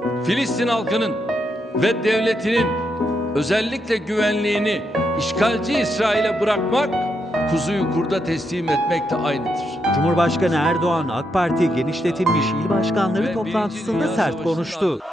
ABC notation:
X:1
M:12/8
L:1/8
Q:3/8=49
K:B
V:1 name="Grand piano"
B2 c d2 e B4- B d | c2 d e2 f d3 g2 f | [K:Em] g2 b4 c'3 z3 |]
V:2 name="Grand piano"
B,, [F,B,D]3 [F,B,D]2 E,, [G,B,D]3 [G,B,D]2 | E,, [F,A,F]3 [F,A,F]2 D,, [D,B,F]3 [D,B,F]2 | [K:Em] G,, [E,B,E]3 [E,B,E]2 A,, [E,A,E]3 [E,A,E]2 |]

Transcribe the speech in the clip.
Filistin halkının ve devletinin özellikle güvenliğini işgalci İsrail'e bırakmak kuzuyu kurda teslim etmek de aynıdır. Cumhurbaşkanı Erdoğan AK Parti genişletilmiş il başkanları toplantısında sert konuştu.